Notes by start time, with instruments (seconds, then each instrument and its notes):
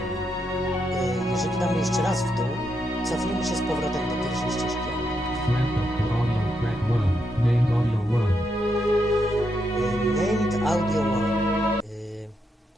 Already playing: double bass section F#1, cello section F#2, viola section F#3 F#4, violin section C#5 A#5
0.74 violin section F#5
1.18 double bass section A#1, cello section A#2, viola section E4, violin section C#5 G#5
2.07 violin section A#5
2.54 double bass section B1, cello section B2, viola section F#3 D#4, violin section F#4 D#5 A#5
3.93 cello section D#3, violin section B5
4.39 cello section B2
4.85 cello section C#3
5.30 cello section D#3
5.76 cello section E3
6.22 cello section D#3
6.68 cello section C#3
7.16 cello section B2
7.64 cello section A#2
8.09 double bass section G#1, cello section G#2, viola section G#4, violin section B4 D#5
9.39 viola section F#4
10.66 viola section E4, violin section A#4 C#5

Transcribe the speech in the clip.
Y, jeżeli damy jeszcze raz w dół, cofniemy się z powrotem do pierwszej ścieżki audio. Tracked up to audio track 1, named audio 1. Y, named audio 1. Y,